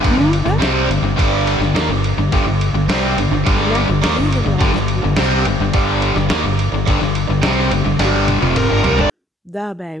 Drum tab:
RD |x-x-x-x-x-x-x-x-|x-x-x-x-x-x-x-x-|x-x-x-x-x-x-x-x-|x-x-x-x-x-x-x-x-|
SD |-o--o------oo---|----o-------o---|-o--o------oo---|-o--o---o-------|
T1 |----------------|----------------|----------------|----------oo----|
T2 |----------------|----------------|----------------|------------o---|
FT |----------------|----------------|----------------|--------------oo|
BD |o-------o-------|o-------o-------|o-------o-------|o---------------|